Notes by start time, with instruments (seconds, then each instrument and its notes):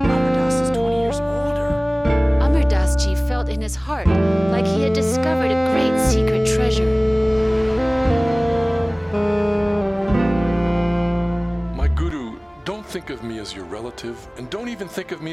0.03 upright bass G1, hollow-body jazz guitar F3 A#3 D4
0.08 tenor saxophone C4
0.75 tenor saxophone A#3
1.10 tenor saxophone D4
1.70 upright bass A#1
2.05 upright bass C2, hollow-body jazz guitar A#3 E4
2.10 hollow-body jazz guitar A4
4.05 upright bass F2, hollow-body jazz guitar F3 A3 E4
4.10 tenor saxophone G3, hollow-body jazz guitar G4
4.77 tenor saxophone A3
5.12 tenor saxophone C4
5.72 hollow-body jazz guitar A3 E4 G4
6.04 upright bass C2
6.12 tenor saxophone A3
6.76 tenor saxophone A3
7.78 tenor saxophone C4
8.05 upright bass F2, hollow-body jazz guitar D#3
8.10 tenor saxophone A#3, hollow-body jazz guitar C4
9.13 tenor saxophone G#3
9.81 tenor saxophone G3
10.08 upright bass A#1, hollow-body jazz guitar G#3
10.14 tenor saxophone F3, hollow-body jazz guitar B3
10.19 hollow-body jazz guitar D4
11.81 upright bass D2